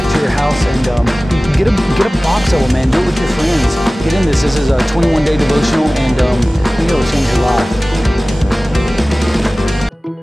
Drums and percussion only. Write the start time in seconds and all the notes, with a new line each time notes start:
0.04 closed hi-hat, muted conga
0.14 snare, clap, closed hi-hat, ride, high conga
0.28 snare, closed hi-hat
0.38 closed hi-hat, ride
0.50 snare, closed hi-hat, muted conga, low conga
0.61 kick, closed hi-hat, ride
0.74 snare, closed hi-hat
0.84 closed hi-hat, ride, muted conga, high conga, low conga
0.97 kick, closed hi-hat
1.07 snare, clap, closed hi-hat, ride
1.21 closed hi-hat
1.30 kick, closed hi-hat, ride, muted conga, high conga
1.44 closed hi-hat, ride, low conga
1.54 kick, closed hi-hat, ride
1.67 kick, closed hi-hat, muted conga
1.77 snare, closed hi-hat, ride, high conga
1.90 snare, closed hi-hat
2.01 clap, closed hi-hat, ride
2.13 snare, closed hi-hat, muted conga
2.24 closed hi-hat, open hi-hat
2.36 snare, closed hi-hat, high conga, low conga
2.46 kick, closed hi-hat, ride
2.60 snare, closed hi-hat, muted conga
2.70 kick, closed hi-hat, ride, high conga, low conga
2.83 kick, closed hi-hat
2.93 snare, clap, closed hi-hat, ride
3.06 snare, closed hi-hat, muted conga
3.16 closed hi-hat, ride, high conga
3.29 snare, closed hi-hat, low conga
3.39 closed hi-hat, open hi-hat, muted conga
3.53 closed hi-hat
3.63 kick, closed hi-hat, ride
3.76 closed hi-hat
3.86 snare, clap, closed hi-hat, ride, muted conga, high conga
4.00 snare, closed hi-hat
4.10 closed hi-hat, ride
4.23 closed hi-hat, muted conga, low conga
4.33 kick, closed hi-hat, ride
4.46 snare, closed hi-hat
4.56 closed hi-hat, ride, high conga, low conga
4.69 kick, closed hi-hat, muted conga
4.80 snare, clap, closed hi-hat, ride
4.93 closed hi-hat
5.03 kick, closed hi-hat, ride, muted conga, high conga
5.15 closed hi-hat, ride, low conga
5.26 closed hi-hat, ride
5.39 snare, closed hi-hat
5.49 snare, closed hi-hat, ride, muted conga, high conga
5.56 snare, ride
5.62 snare, closed hi-hat, ride
5.68 snare, ride
5.73 clap, closed hi-hat, ride
5.86 snare, closed hi-hat, muted conga
5.96 closed hi-hat, ride
6.09 closed hi-hat, high conga, low conga
6.19 kick, closed hi-hat, ride
6.32 snare, closed hi-hat, muted conga
6.42 kick, closed hi-hat, ride, high conga, low conga
6.55 kick, closed hi-hat
6.65 snare, clap, closed hi-hat, ride, muted conga
6.78 snare, closed hi-hat
6.88 closed hi-hat, ride, high conga
7.01 snare, closed hi-hat, low conga
7.12 closed hi-hat, open hi-hat, muted conga
7.25 closed hi-hat
7.35 kick, closed hi-hat, ride
7.48 closed hi-hat, muted conga
7.58 snare, clap, closed hi-hat, ride, high conga
7.71 snare, closed hi-hat
7.82 closed hi-hat, ride
7.94 snare, closed hi-hat, muted conga, low conga
8.05 kick, closed hi-hat, ride
8.18 snare, closed hi-hat
8.28 closed hi-hat, ride, muted conga, high conga, low conga
8.41 kick, closed hi-hat
8.52 snare, clap, closed hi-hat, ride
8.65 closed hi-hat, ride
8.75 kick, closed hi-hat, ride, muted conga, high conga
8.88 closed hi-hat, ride, low conga
8.98 snare, closed hi-hat, ride
9.11 snare, closed hi-hat, ride, muted conga
9.21 snare, closed hi-hat, ride, high conga
9.27 snare, ride
9.34 snare, closed hi-hat, ride
9.39 snare, ride
9.44 snare, clap, closed hi-hat, ride
9.58 snare, closed hi-hat, muted conga
9.68 closed hi-hat, ride
9.81 closed hi-hat, high conga, low conga